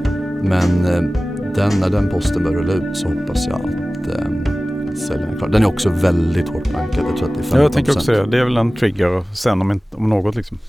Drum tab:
RD |----------------|----------------|----------------|x-x-------------|
SD |----o-------o---|----------------|----------------|----------------|
FT |o--o----o--o--o-|o--o--o-o--o----|o--o----o--o--o-|----------------|
BD |o-------o-----o-|o-------o-------|o-------o-------|o-o-------------|